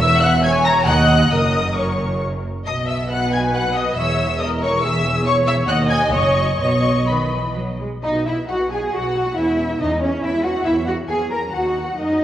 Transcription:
Already playing: E1 E2
0.00 E5 E6
0.21 F#5 F#6
0.43 C#5 G#5 G#6
0.65 A#5 A#6
0.88 D#2 D#5 F#5 F#6
1.33 F#1 F#2 A#4 D#5 D#6
1.78 C#5 C#6
2.66 B1 B2 D#5 D#6
2.87 E5 E6
3.10 B4 F#5 F#6
3.33 G#5 G#6
3.54 F#5 F#6
3.77 D#5 D#6
3.97 E1 E2 C#5 E5 E6
4.40 A#4 D#5 D#6
4.62 C#5 C#6
4.83 G#4 E5 E6
5.26 C#5 C#6
5.47 E5 E6
5.68 D#2 D#5 F#5 F#6
5.91 G#5 G#6
6.14 F#1 F#2 C#5 C#6
6.60 B1 B2 C#5 D#5 C#6
7.09 D#3 B4 B5
7.32 E3
7.55 F#3
7.80 G#3
8.03 B1 F#3 D#4 D#5
8.14 B3 F#4
8.25 F#3 D#4 E4 E5
8.37 B3 F#4
8.48 B1 F#3 D#4 F#4 F#5
8.59 B3 F#4
8.70 F#3 D#4 G#4 G#5
8.82 B3 F#4
8.92 B1 F#3 D#4 F#4 F#5
9.04 B3 F#4
9.15 F#3 D#4
9.26 B3 F#4
9.37 E2 E3 C#4 E4 E5
9.48 G#3 E4
9.58 E3 C#4
9.69 G#3 E4
9.80 E2 E3 C#4 D#4 D#5
9.91 G#3 E4
10.01 E3 C#4 C#5
10.13 G#3 E4
10.22 E2 E3 C#4 E4 E5
10.35 G#3 E4
10.43 E3 C#4 F#4 F#5
10.56 G#3 E4
10.64 E2 E3 A#3 E4 E5
10.77 F#3 C#4
10.86 E3 A#3 F#4 F#5
10.99 F#3 C#4
11.08 E2 E3 A#3 G#4 G#5
11.22 F#3 C#4
11.31 E3 A#3 A#4 A#5
11.44 F#3 C#4
11.53 D#2 D#3 B3 F#4 F#5
11.66 F#3 D#4
11.77 D#3 B3
11.89 F#3 D#4
11.97 F#2 A#3 D#4 D#5
12.11 F#3 C#4

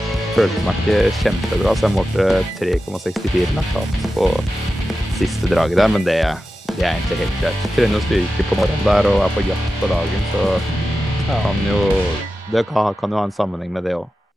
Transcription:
Already playing: A2 E3 A3 A4 C#5
0.01 E3
0.07 A2 E3
0.13 A1 A2 E3, kick, snare
0.21 A2 E3
0.29 A2 E3
0.36 G2 A2 A3, snare
0.40 E3
0.46 A2 E3
0.52 A2 E3
0.57 E1 A2 A3, snare
0.63 E3
0.67 A2 E3, mid tom
0.75 E2 A2 E3, floor tom
0.83 A2 E3
0.89 A2, snare
0.94 E3
0.99 D1 D2 A2 D3, kick, open hi-hat
1.21 D1 D2 A2, kick, open hi-hat
1.31 D1 D2 A2, kick
1.42 D#1 D#2 A#2, snare, open hi-hat
1.53 D1 D2 A2, kick
1.65 D1 D2 A2, kick, open hi-hat
1.75 D1 D2 A2, kick
1.87 open hi-hat
1.97 D1 D2 A2, kick
2.09 open hi-hat
2.29 A1 A2 E3, snare, open hi-hat
2.52 open hi-hat
2.73 kick, open hi-hat
2.95 open hi-hat
3.16 snare, open hi-hat
3.27 D1 D2 A2 D3, kick
3.38 open hi-hat
3.49 D1 D2 A2, kick
3.60 G#1 G#2 D#3, kick, open hi-hat
3.71 D1 D2 A2, kick
3.82 open hi-hat
3.93 D1 D2 A2, kick
4.04 snare, open hi-hat
4.15 snare
4.25 D1 D2 A2, kick, open hi-hat
4.47 D1 D2 A2 D3, kick, open hi-hat
4.68 D1 D2 A2, kick, open hi-hat
4.79 D1 D2 A2, kick
4.90 D#1 D#2 A#2, snare, open hi-hat
5.00 D1 D2, kick
5.05 A2
5.11 D1 D2 A2, kick, open hi-hat
5.22 D1 D2 A2, kick
5.33 open hi-hat
5.44 D1 D2 A2, kick
5.55 open hi-hat
5.77 A1 A2 E3, snare, open hi-hat
6.00 open hi-hat
6.22 kick, open hi-hat
6.45 open hi-hat
6.68 snare, open hi-hat
6.80 D1 D2 A2, kick
6.92 C2 C3 G3, kick, open hi-hat
7.04 A#1 A#2 F3 A#3, kick
7.16 open hi-hat
7.28 C2 C3 G3, kick
7.39 G1 G2 D3 G3, kick, open hi-hat
7.64 A1 A2 E3 A3, snare, open hi-hat
7.78 snare
7.88 D1 D2 A2 D3, snare
8.02 floor tom
8.14 D1 D2 A2 D3, kick, crash
8.41 kick, crash
8.54 crash
8.66 kick, crash
8.79 crash
8.92 kick, crash
9.05 crash
9.17 kick, crash
9.30 crash
9.42 kick, crash
9.56 crash
9.68 kick, crash
9.81 crash
9.93 kick, crash
10.07 crash
10.18 kick, crash
10.31 crash
10.44 snare
10.57 snare
10.69 high tom
10.82 high tom
10.94 high tom
11.07 mid tom
11.19 mid tom
11.32 mid tom
11.45 mid tom
11.57 mid tom
11.70 floor tom
11.83 floor tom
11.90 D1 D2 A2 D3, kick, snare, crash

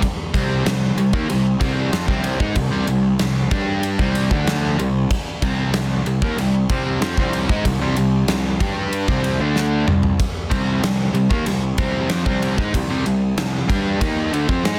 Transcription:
0.02 kick, ride
0.34 C2 C3 G3 C4, kick, ride
0.66 C2 C3 G3, snare, ride
0.97 C2 C3 G3, ride
1.13 D#2 D#3 A#3, kick
1.29 C2 C3 G3, ride
1.60 C2 C3 G3 C4, kick, ride
1.92 F2 F3 C4, snare, ride
2.07 C2 C3 G3 C4, kick
2.24 ride
2.40 G#2 G#3 D#4, kick
2.56 C2 C3 G3, kick, ride
2.71 C2 C3 G3
2.87 C2 C3 G3, ride
3.19 C2 C3 G3, snare, ride
3.51 G2 G3 D4 G4, kick, ride
3.83 ride
3.99 C2 C3 G3 C4, kick
4.15 ride
4.31 D2 D3 A3 D4, kick
4.47 snare, ride
4.78 C2 C3 G3, ride
5.11 kick, ride
5.42 C2 C3 G3 C4, kick, ride
5.74 C2 C3 G3, snare, ride
6.05 C2 C3 G3, ride
6.22 D#2 D#3 A#3, kick
6.36 C2 C3 G3, ride
6.70 C3 G3 C4, kick, ride
7.00 F2 F3 C4, snare, ride
7.17 C2 C3 G3 C4, kick
7.33 ride
7.49 G#2 G#3 D#4, kick
7.65 C2 C3 G3, kick, ride
7.80 C2 C3 G3
7.97 C2 C3 G3, ride
8.28 C2 C3 G3, snare, ride
8.60 G2 G3 D4 G4, kick, ride
8.93 ride
9.08 C2 C3 G3 C4, kick
9.24 ride
9.40 D2 D3 A3 D4
9.56 snare
9.88 C2 C3 G3, mid tom
10.03 floor tom
10.20 kick, ride
10.50 C2 C3 G3 C4, kick, ride
10.83 C2 C3 G3, snare, ride
11.14 C2 C3 G3, ride
11.30 D#2 D#3 A#3, kick
11.46 C2 C3 G3, ride
11.78 C2 C3 G3 C4, kick, ride
12.10 F2 F3 C4, snare, ride
12.26 C2 C3 G3 C4, kick
12.42 ride
12.58 G#2 G#3 D#4, kick
12.74 C2 C3 G3, kick, ride
12.90 C2 C3 G3
13.06 C2 C3 G3, ride
13.37 C2 C3 G3, snare, ride
13.68 G2 G3 D4 G4, kick, ride
14.00 D#2 D#3 A#3 D#4, kick, ride
14.32 D2 D3 A3, ride
14.49 F2 F3 C4, kick
14.64 G#2 G#3 D#4 G#4, snare, ride

